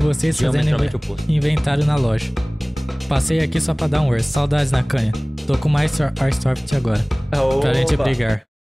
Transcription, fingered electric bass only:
0, 0, Header, 1, 2, 480
1, 0, Start_track
1, 0, Tempo, 394997
1, 1441, Time_signature, 4, 2, 24, 8
1, 10143, End_track
2, 0, Start_track
2, 0, Title_t, "Fingered electric bass"
2, 0, Program_c, 0, 33
2, 0, Note_on_c, 0, 35, 83
2, 408, Note_off_c, 0, 35, 0
2, 482, Note_on_c, 0, 33, 94
2, 725, Note_off_c, 0, 33, 0
2, 772, Note_on_c, 0, 31, 90
2, 934, Note_off_c, 0, 31, 0
2, 961, Note_on_c, 0, 30, 91
2, 1205, Note_off_c, 0, 30, 0
2, 1255, Note_on_c, 0, 32, 86
2, 1416, Note_off_c, 0, 32, 0
2, 1443, Note_on_c, 0, 33, 99
2, 1851, Note_off_c, 0, 33, 0
2, 1921, Note_on_c, 0, 35, 88
2, 2165, Note_off_c, 0, 35, 0
2, 2213, Note_on_c, 0, 33, 88
2, 2376, Note_off_c, 0, 33, 0
2, 2400, Note_on_c, 0, 31, 95
2, 2645, Note_off_c, 0, 31, 0
2, 2692, Note_on_c, 0, 35, 89
2, 2855, Note_off_c, 0, 35, 0
2, 2884, Note_on_c, 0, 33, 101
2, 3128, Note_off_c, 0, 33, 0
2, 3162, Note_on_c, 0, 35, 91
2, 3330, Note_off_c, 0, 35, 0
2, 3358, Note_on_c, 0, 36, 101
2, 3769, Note_off_c, 0, 36, 0
2, 3844, Note_on_c, 0, 38, 93
2, 4088, Note_off_c, 0, 38, 0
2, 4134, Note_on_c, 0, 40, 98
2, 4297, Note_off_c, 0, 40, 0
2, 4325, Note_on_c, 0, 38, 114
2, 4568, Note_off_c, 0, 38, 0
2, 4615, Note_on_c, 0, 40, 94
2, 4778, Note_off_c, 0, 40, 0
2, 4807, Note_on_c, 0, 36, 105
2, 5050, Note_off_c, 0, 36, 0
2, 5101, Note_on_c, 0, 30, 86
2, 5261, Note_off_c, 0, 30, 0
2, 5292, Note_on_c, 0, 31, 99
2, 5696, Note_off_c, 0, 31, 0
2, 5764, Note_on_c, 0, 35, 90
2, 6172, Note_off_c, 0, 35, 0
2, 6249, Note_on_c, 0, 38, 92
2, 6654, Note_off_c, 0, 38, 0
2, 6730, Note_on_c, 0, 35, 94
2, 6971, Note_off_c, 0, 35, 0
2, 7010, Note_on_c, 0, 32, 85
2, 7174, Note_off_c, 0, 32, 0
2, 7206, Note_on_c, 0, 33, 105
2, 7612, Note_off_c, 0, 33, 0
2, 7687, Note_on_c, 0, 35, 87
2, 8092, Note_off_c, 0, 35, 0
2, 8163, Note_on_c, 0, 33, 96
2, 8406, Note_off_c, 0, 33, 0
2, 8451, Note_on_c, 0, 31, 91
2, 8613, Note_off_c, 0, 31, 0
2, 8642, Note_on_c, 0, 30, 96
2, 8884, Note_off_c, 0, 30, 0
2, 8926, Note_on_c, 0, 32, 89
2, 9090, Note_off_c, 0, 32, 0
2, 9120, Note_on_c, 0, 33, 98
2, 9527, Note_off_c, 0, 33, 0
2, 9599, Note_on_c, 0, 31, 85
2, 10006, Note_off_c, 0, 31, 0
2, 10078, Note_on_c, 0, 33, 100
2, 10143, Note_off_c, 0, 33, 0
2, 10143, End_track
0, 0, End_of_file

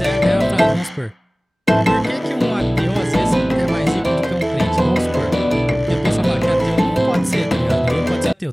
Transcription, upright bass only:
0, 0, Header, 1, 2, 480
1, 0, Start_track
1, 0, Key_signature, 1, "minor"
1, 0, Tempo, 364498
1, 772, Time_signature, 4, 2, 24, 8
1, 10966, End_track
2, 0, Start_track
2, 0, Title_t, "Upright bass"
2, 0, Program_c, 0, 32
2, 0, Note_on_c, 0, 35, 85
2, 238, Note_off_c, 0, 35, 0
2, 292, Note_on_c, 0, 33, 92
2, 738, Note_off_c, 0, 33, 0
2, 772, Note_on_c, 0, 33, 93
2, 951, Note_off_c, 0, 33, 0
2, 2213, Note_on_c, 0, 33, 103
2, 2391, Note_off_c, 0, 33, 0
2, 2453, Note_on_c, 0, 33, 97
2, 2631, Note_off_c, 0, 33, 0
2, 3407, Note_on_c, 0, 35, 87
2, 4079, Note_off_c, 0, 35, 0
2, 4126, Note_on_c, 0, 33, 98
2, 5252, Note_off_c, 0, 33, 0
2, 5329, Note_on_c, 0, 40, 94
2, 6000, Note_off_c, 0, 40, 0
2, 6051, Note_on_c, 0, 40, 102
2, 7174, Note_off_c, 0, 40, 0
2, 7250, Note_on_c, 0, 35, 85
2, 7920, Note_off_c, 0, 35, 0
2, 7971, Note_on_c, 0, 33, 102
2, 9094, Note_off_c, 0, 33, 0
2, 9172, Note_on_c, 0, 45, 78
2, 9841, Note_off_c, 0, 45, 0
2, 9892, Note_on_c, 0, 40, 96
2, 10966, Note_off_c, 0, 40, 0
2, 10966, End_track
0, 0, End_of_file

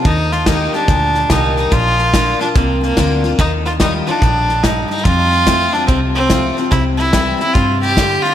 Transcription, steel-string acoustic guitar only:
0, 0, Header, 1, 2, 480
1, 0, Start_track
1, 0, Tempo, 416667
1, 62, Time_signature, 4, 2, 24, 8
1, 9610, End_track
2, 0, Start_track
2, 0, Title_t, "Steel-string acoustic guitar"
2, 0, Program_c, 0, 25
2, 57, Note_on_c, 0, 51, 81
2, 521, Note_off_c, 0, 51, 0
2, 535, Note_on_c, 0, 51, 85
2, 540, Note_on_c, 0, 58, 97
2, 551, Note_on_c, 0, 63, 107
2, 555, Note_on_c, 0, 67, 91
2, 837, Note_off_c, 0, 67, 0
2, 838, Note_off_c, 0, 51, 0
2, 841, Note_off_c, 0, 58, 0
2, 846, Note_off_c, 0, 63, 0
2, 850, Note_on_c, 0, 67, 58
2, 873, Note_on_c, 0, 63, 56
2, 1016, Note_off_c, 0, 67, 0
2, 1025, Note_on_c, 0, 46, 91
2, 1028, Note_off_c, 0, 63, 0
2, 1496, Note_on_c, 0, 51, 84
2, 1506, Note_on_c, 0, 58, 92
2, 1511, Note_on_c, 0, 63, 94
2, 1519, Note_on_c, 0, 67, 88
2, 1953, Note_off_c, 0, 46, 0
2, 1965, Note_off_c, 0, 51, 0
2, 1970, Note_off_c, 0, 58, 0
2, 1973, Note_off_c, 0, 63, 0
2, 1977, Note_off_c, 0, 67, 0
2, 1983, Note_on_c, 0, 46, 92
2, 2461, Note_on_c, 0, 50, 89
2, 2469, Note_on_c, 0, 58, 96
2, 2476, Note_on_c, 0, 62, 107
2, 2484, Note_on_c, 0, 65, 104
2, 2759, Note_off_c, 0, 65, 0
2, 2763, Note_off_c, 0, 50, 0
2, 2767, Note_off_c, 0, 58, 0
2, 2770, Note_off_c, 0, 62, 0
2, 2772, Note_on_c, 0, 65, 74
2, 2792, Note_on_c, 0, 62, 55
2, 2912, Note_off_c, 0, 46, 0
2, 2939, Note_off_c, 0, 65, 0
2, 2946, Note_on_c, 0, 41, 92
2, 2949, Note_off_c, 0, 62, 0
2, 3418, Note_on_c, 0, 50, 79
2, 3426, Note_on_c, 0, 58, 86
2, 3431, Note_on_c, 0, 62, 96
2, 3441, Note_on_c, 0, 65, 93
2, 3718, Note_off_c, 0, 65, 0
2, 3722, Note_off_c, 0, 50, 0
2, 3725, Note_off_c, 0, 58, 0
2, 3728, Note_off_c, 0, 62, 0
2, 3732, Note_on_c, 0, 65, 74
2, 3751, Note_on_c, 0, 62, 46
2, 3874, Note_off_c, 0, 41, 0
2, 3899, Note_off_c, 0, 65, 0
2, 3908, Note_off_c, 0, 62, 0
2, 3910, Note_on_c, 0, 51, 102
2, 4363, Note_off_c, 0, 51, 0
2, 4377, Note_on_c, 0, 51, 99
2, 4387, Note_on_c, 0, 55, 98
2, 4393, Note_on_c, 0, 63, 102
2, 4397, Note_on_c, 0, 65, 103
2, 4676, Note_off_c, 0, 65, 0
2, 4681, Note_off_c, 0, 51, 0
2, 4686, Note_off_c, 0, 55, 0
2, 4689, Note_off_c, 0, 63, 0
2, 4690, Note_on_c, 0, 65, 67
2, 4713, Note_on_c, 0, 63, 53
2, 4858, Note_off_c, 0, 65, 0
2, 4869, Note_off_c, 0, 63, 0
2, 4876, Note_on_c, 0, 45, 87
2, 5335, Note_off_c, 0, 45, 0
2, 5349, Note_on_c, 0, 43, 81
2, 5812, Note_off_c, 0, 43, 0
2, 5823, Note_on_c, 0, 41, 96
2, 6299, Note_on_c, 0, 53, 85
2, 6307, Note_on_c, 0, 57, 91
2, 6312, Note_on_c, 0, 60, 107
2, 6318, Note_on_c, 0, 65, 102
2, 6594, Note_off_c, 0, 65, 0
2, 6601, Note_off_c, 0, 53, 0
2, 6605, Note_off_c, 0, 57, 0
2, 6608, Note_off_c, 0, 60, 0
2, 6608, Note_on_c, 0, 65, 56
2, 6631, Note_on_c, 0, 60, 48
2, 6750, Note_off_c, 0, 41, 0
2, 6775, Note_off_c, 0, 65, 0
2, 6787, Note_off_c, 0, 60, 0
2, 6788, Note_on_c, 0, 48, 92
2, 7259, Note_on_c, 0, 53, 88
2, 7271, Note_on_c, 0, 57, 83
2, 7278, Note_on_c, 0, 60, 87
2, 7284, Note_on_c, 0, 65, 100
2, 7553, Note_off_c, 0, 65, 0
2, 7560, Note_off_c, 0, 53, 0
2, 7566, Note_off_c, 0, 57, 0
2, 7567, Note_on_c, 0, 65, 57
2, 7569, Note_off_c, 0, 60, 0
2, 7590, Note_on_c, 0, 60, 58
2, 7712, Note_off_c, 0, 48, 0
2, 7734, Note_off_c, 0, 65, 0
2, 7746, Note_off_c, 0, 60, 0
2, 7747, Note_on_c, 0, 48, 92
2, 8215, Note_on_c, 0, 52, 105
2, 8223, Note_on_c, 0, 55, 99
2, 8230, Note_on_c, 0, 60, 100
2, 8235, Note_on_c, 0, 64, 97
2, 8516, Note_off_c, 0, 52, 0
2, 8521, Note_off_c, 0, 55, 0
2, 8524, Note_off_c, 0, 60, 0
2, 8524, Note_off_c, 0, 64, 0
2, 8538, Note_on_c, 0, 64, 64
2, 8560, Note_on_c, 0, 60, 50
2, 8670, Note_off_c, 0, 48, 0
2, 8698, Note_off_c, 0, 64, 0
2, 8708, Note_on_c, 0, 48, 87
2, 8710, Note_off_c, 0, 60, 0
2, 9168, Note_off_c, 0, 48, 0
2, 9192, Note_on_c, 0, 50, 89
2, 9610, Note_off_c, 0, 50, 0
2, 9610, End_track
0, 0, End_of_file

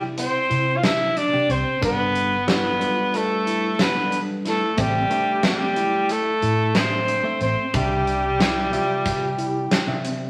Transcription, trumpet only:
0, 0, Header, 1, 2, 480
1, 0, Start_track
1, 0, Tempo, 657174
1, 1335, Time_signature, 9, 3, 24, 8
1, 7519, End_track
2, 0, Start_track
2, 0, Title_t, "Trumpet"
2, 0, Program_c, 0, 56
2, 135, Note_on_c, 0, 72, 93
2, 562, Note_on_c, 0, 77, 78
2, 573, Note_off_c, 0, 72, 0
2, 616, Note_on_c, 0, 76, 102
2, 627, Note_off_c, 0, 77, 0
2, 856, Note_on_c, 0, 74, 89
2, 867, Note_off_c, 0, 76, 0
2, 1102, Note_on_c, 0, 72, 88
2, 1113, Note_off_c, 0, 74, 0
2, 1339, Note_off_c, 0, 72, 0
2, 1346, Note_on_c, 0, 71, 96
2, 1791, Note_off_c, 0, 71, 0
2, 1834, Note_on_c, 0, 71, 83
2, 2315, Note_on_c, 0, 69, 86
2, 2326, Note_off_c, 0, 71, 0
2, 2791, Note_on_c, 0, 71, 97
2, 2802, Note_off_c, 0, 69, 0
2, 3066, Note_off_c, 0, 71, 0
2, 3275, Note_on_c, 0, 69, 88
2, 3505, Note_on_c, 0, 67, 89
2, 3516, Note_off_c, 0, 69, 0
2, 3979, Note_off_c, 0, 67, 0
2, 3986, Note_on_c, 0, 67, 81
2, 4469, Note_on_c, 0, 69, 89
2, 4480, Note_off_c, 0, 67, 0
2, 4938, Note_on_c, 0, 72, 92
2, 4949, Note_off_c, 0, 69, 0
2, 5416, Note_off_c, 0, 72, 0
2, 5420, Note_on_c, 0, 72, 82
2, 5664, Note_on_c, 0, 67, 82
2, 5675, Note_off_c, 0, 72, 0
2, 7340, Note_off_c, 0, 67, 0
2, 7519, End_track
0, 0, End_of_file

